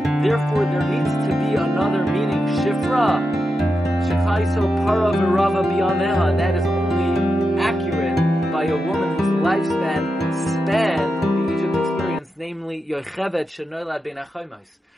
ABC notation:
X:1
M:4/4
L:1/16
Q:1/4=59
K:F
V:1 name="Steel-string acoustic guitar"
D, D C F A, C F D D, D C F A, C F,, C | F,, C G F G, G F C F,, C G F G, G F C | E, C E B G, E B C E, C E B G, E B C |]